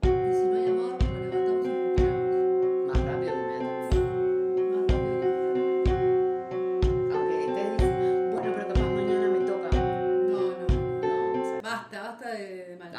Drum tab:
BD |o--o--o--o--|o--o--o--o--|o--o--o--o--|